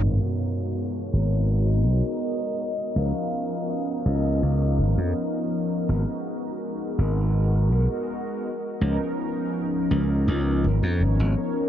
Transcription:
<<
  \new Staff \with { instrumentName = "Soft synth lead" } { \time 4/4 \key gis \dorian \tempo 4 = 82 r4 cis''4 dis''2 | eis''4 dis''2~ dis''8 r8 | r1 | r2. r8 ais'8 | }
  \new Staff \with { instrumentName = "Analog polysynth" } { \time 4/4 \key gis \dorian <gis b dis' fis' ais'>2~ <gis b dis' fis' ais'>8. <gis b dis' fis' ais'>8. r8 | <eis b cis' dis' ais'>2~ <eis b cis' dis' ais'>8. <eis b cis' dis' ais'>4~ <eis b cis' dis' ais'>16 | <gis b dis' fis' ais'>2~ <gis b dis' fis' ais'>8. <gis b dis' fis' ais'>8. r8 | <eis b cis' dis' ais'>2~ <eis b cis' dis' ais'>8. r16 <eis b cis' dis' cis''>8 r8 | }
  \new Staff \with { instrumentName = "Slap bass" } { \clef bass \time 4/4 \key gis \dorian gis,,16 r4 r16 gis,,4 b,,16 r4 r16 | cis,16 r4 r16 cis,8 cis,8 gis,,16 eis,16 r4 | gis,,16 r4 r16 gis,,4 b,,16 r4 r16 | cis,16 r4 r16 cis,8 cis,8 gis,,16 eis,16 gis,,16 gis,,16 r8 | }
  \new DrumStaff \with { instrumentName = "Drums" } \drummode { \time 4/4 cymc4 r4 r4 r4 | r4 r4 r4 r4 | r4 r4 r4 r4 | r4 r4 r4 r4 | }
>>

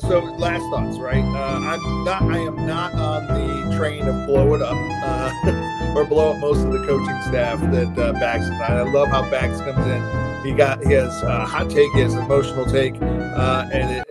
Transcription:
<<
  \new Staff \with { instrumentName = "Violin section" } { \time 3/4 \key a \minor \tempo 4 = 166 a''4 b''8 a''4. | c'''4 d'''4 c'''4 | r2. | r2. |
r2. | r2. | r2. | r2. |
r2. | r2. | r2. | r2. |
r2. | }
  \new Staff \with { instrumentName = "Bandoneon" } { \time 3/4 \key a \minor r2. | r2. | r8 c'''8 a''8 e''4 f''8 | e''8 e''4 d''8 e''8. r16 |
r8 dis'''8 b''8 gis''4 bes''8 | a''8 a''8.~ a''32 a''32 g''8 gis''8. r16 | r8 e'''8 c'''8 g''4 a''8 | r8 d'''8 c'''8 g''4 a''8 |
r8 b''8 gis''8 d''4 e''8 | c''2 r4 | r8 e''4 b''16 b''16 d'''8 c'''8 | b''8 g''16 a''16 e''4. r8 |
r8 fis''4 gis''8 a''16 gis''8 fis''16 | }
  \new Staff \with { instrumentName = "Grand piano" } { \clef bass \time 3/4 \key a \minor <a,, a, c e a e'>8 r8 <e,, e, c e a e'>8 r8 <a,, a, c e a e'>8 r8 | <c, c e g e'>8 r8 <g,, g, c e g e'>8 r8 <c, c e g e'>8 r8 | <a,, a, c e a e'>8 r8 <e,, e, c e a e'>8 r8 <a,, a, c e a e'>8 r8 | <c, c e g e'>8 r8 <g,, g, c e g e'>8 r8 <c, c e g e'>8 r8 |
<b,, b, dis fis b fis'>8 r8 <fis,, fis, dis fis b fis'>8 r8 <b,, b, dis fis b fis'>8 r8 | <e, e a b a'>8 r8 <b,, b, e a b a'>8 r8 <e, e gis b gis'>8 r8 | <c, c e g c' g'>8 r8 <g,, g, e g c' g'>8 r8 <c, c e g c' g'>8 r32 d,32 dis,32 e,32 | <f, d f a c' f'>8 r8 <c, c d a c' f'>8 r8 <f, d f a c' f'>8 r8 |
<e, e gis b gis'>8 r8 <b,, b, e gis b gis'>8 r8 <e, e gis b gis'>8 r8 | <a,, a, e a c' a'>8 r8 <e,, e, e a c' a'>8 r8 <a,, a, e a c' a'>8 r8 | <e, e gis b gis'>8 r8 <b,, b, e gis b gis'>8 r8 <e, e gis b gis'>8 r8 | <a,, a, e b c' a'>8 r8 <e,, e, e b c' a'>8 r8 <a,, a, e b c' a'>8 r8 |
<b,, b, dis a b fis'>8 r8 <fis,, fis, dis a b fis'>8 r8 <b,, b, dis a b fis'>8 r8 | }
  \new Staff \with { instrumentName = "Double bass" } { \clef bass \time 3/4 \key a \minor a,,8 r8 e,,8 r8 a,,8 r8 | c,8 r8 g,,8 r8 c,8 r8 | a,,8 r8 e,,8 r8 a,,8 r8 | c,8 r8 g,,8 r8 c,8 r8 |
b,,8 r8 fis,,8 r8 b,,8 r8 | e,8 r8 b,,8 r8 e,8 r8 | c,8 r8 g,,8 r8 c,8 dis,8 | f,8 r8 c,8 r8 f,8 r8 |
e,8 r8 b,,8 r8 e,8 r8 | a,,8 r8 e,,8 r8 a,,8 r8 | e,8 r8 b,,8 r8 e,8 r8 | a,,8 r8 e,,8 r8 a,,8 r8 |
b,,8 r8 fis,,8 r8 b,,8 r8 | }
>>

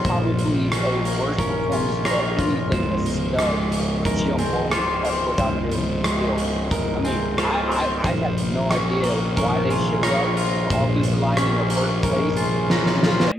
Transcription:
<<
  \new Staff \with { instrumentName = "Clean electric guitar" } { \time 4/4 \key bes \minor \tempo 4 = 90 c''4 r4 bes'8 aes'8 des''4 | c''4 r4 bes'8 aes'8 c''4 | c''4 r4 bes'8 aes'8 c''4 | c''4 r4 bes'8 aes'8 des''4 |
c''4 r4 bes'8 aes'8 des''4 | }
  \new Staff \with { instrumentName = "Clean electric guitar" } { \time 4/4 \key bes \minor <bes, des' f' bes'>4 des'8 bes8 des'8 f'8 bes'8 f'8 | des,4 aes8 des8 aes8 c'8 f'8 c'8 | des,4 aes8 des8 aes8 c'8 f'8 c'8 | bes,4 des'8 bes8 des'8 f'8 bes'8 f'8 |
bes,4 des'8 bes8 des'8 f'8 bes'8 f'8 | }
  \new Staff \with { instrumentName = "Fingered electric bass" } { \clef bass \time 4/4 \key bes \minor bes,,1 | des,,1 | des,,1 | bes,,1 |
bes,,1 | }
  \new DrumStaff \with { instrumentName = "Drums" } \drummode { \time 4/4 <hh bd>8 hh8 <hh ss>8 hh8 <hh bd>8 hh8 <hh ss>8 <hh bd>8 | <hh bd>8 hh8 <hh ss>8 hh8 <hh bd>8 hh8 <hh ss>8 hh8 | <hh bd>8 hh8 <hh ss>8 hh8 <hh bd>8 hh8 <hh ss>8 hh8 | <hh bd>8 hh8 <hh ss>8 hh8 <hh bd>8 hh8 <hh ss>8 hh8 |
<hh bd>8 hh8 <hh ss>8 hh8 <hh bd>8 hh8 sn16 sn16 sn16 sn16 | }
>>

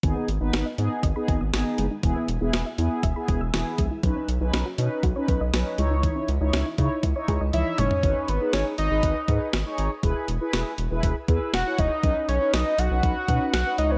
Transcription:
<<
  \new Staff \with { instrumentName = "Analog synth lead" } { \time 4/4 \key gis \minor \tempo 4 = 120 r1 | r1 | r1 | r2. e''8 cis''8~ |
cis''8 b'8 cis''8 dis''4. r4 | r2. fis''8 dis''8~ | dis''8 cis''8 dis''8 fis''4. fis''8 dis''16 b'16 | }
  \new Staff \with { instrumentName = "Analog polysynth" } { \time 4/4 \key gis \minor <b dis' gis'>8 r16 <b dis' b'>8 r16 <b dis' gis'>8 r16 <b dis' gis'>8 r16 <b dis' gis'>8. r16 | <b e' gis'>8 r16 <b e' gis'>8 r16 <b e' gis'>8 r16 <b e' gis'>8 r16 <b e' gis'>8. r16 | <cis' dis' b'>8 r16 <cis' dis' b'>8 r16 <cis' dis' b'>8 r16 <cis' dis' b'>8 r16 <cis' dis' b'>8 <dis' e' cis''>8~ | <dis' e' cis''>8 r16 <dis' e' cis''>8 r16 <dis' e' cis''>8 r16 <dis' e' cis''>8 r16 <dis' e' cis''>8. r16 |
<dis' gis' b'>8 r16 <dis' gis' b'>8. r16 <dis' gis' b'>8 r16 <dis' gis' b'>8 r16 <dis' gis' cis''>8 r16 | <e' gis' b'>8 r16 <e' gis' b'>8. r16 <e' gis' b'>8 r16 <e' gis' b'>8 r16 <e' gis' cis''>8 r16 | <cis' dis' b'>8 r16 <cis' dis' b'>8. r16 <cis' dis' b'>8 r16 <cis' dis' b'>8 r16 <cis' dis' b'>16 <dis' e' cis''>8 | }
  \new Staff \with { instrumentName = "Synth arpeggio sound" } { \time 4/4 \key gis \minor dis16 b16 r16 dis'16 b16 dis''16 dis'16 r16 dis''16 b''16 gis''16 dis'''16 dis16 r16 gis16 dis'16 | e16 b16 r16 e'16 b16 e''16 e'16 r16 e''16 b''16 gis''16 e'''16 e16 r16 gis16 e'16 | fis16 cis'16 r16 dis'16 cis'16 fis'16 dis'16 r16 fis'16 cis''16 b'16 dis''16 fis16 r16 gis16 dis'16 | e16 cis'16 r16 dis'16 cis'16 e'16 dis'16 r16 e'16 cis''16 gis'16 dis''16 e16 r16 gis16 dis'16 |
r1 | r1 | r1 | }
  \new Staff \with { instrumentName = "Analog synth bass" } { \clef bass \time 4/4 \key gis \minor gis,,16 r16 gis,,16 gis,,16 gis,,16 r16 gis,16 r16 gis,,16 r16 gis,,16 gis,,16 gis,,16 r16 fis,,16 r16 | e,,16 r16 e,,16 e,,16 e,,16 r16 e,16 r16 e,,16 r16 e,,16 e,,16 e,,16 r16 ais,,16 r16 | b,,16 r16 b,,16 b,,16 b,,16 r16 b,16 r16 b,,16 r16 b,,16 b,,16 b,,16 r16 cis,8~ | cis,16 r16 cis,16 cis,16 cis,16 r16 cis16 r16 cis,16 r16 cis,16 cis,16 cis,16 r16 fis,,16 r16 |
gis,,16 r16 gis,,16 r16 gis,,16 r16 gis,,16 gis,,16 gis,,16 r16 gis,16 r16 gis,,16 r16 gis,,16 r16 | e,,16 r16 e,,16 r16 e,,16 r16 e,,16 e,,16 e,,16 r16 e,16 r16 e,,16 r16 e,,16 r16 | b,,16 r16 b,,16 r16 b,,16 r16 b,,16 b,,16 b,,16 r16 b,16 r16 b,,16 r16 cis,8 | }
  \new DrumStaff \with { instrumentName = "Drums" } \drummode { \time 4/4 <hh bd>8 hh8 <hh sn>8 hh8 <hh bd>8 <hh bd>8 <hh sn>8 hh8 | <hh bd>8 hh8 <hh sn>8 hh8 <hh bd>8 <hh bd>8 <hh sn>8 <hh bd>8 | <hh bd>8 hh8 <hh sn>8 hh8 <hh bd>8 <hh bd>8 <hh sn>8 hh8 | <hh bd>8 hh8 <hh sn>8 <hh bd>8 <hh bd>8 <hh bd>8 <hh tommh>8 <hh toml>16 tomfh16 |
<hh bd>8 hh8 <hh sn>8 hh8 <hh bd>8 <hh bd>8 <hh sn>8 hh8 | <hh bd>8 hh8 <hh sn>8 hh8 <hh bd>8 <hh bd>8 <hh sn>8 <hh bd>8 | <hh bd>8 hh8 <hh sn>8 hh8 <hh bd>8 <hh bd>8 <hh sn>8 hh8 | }
>>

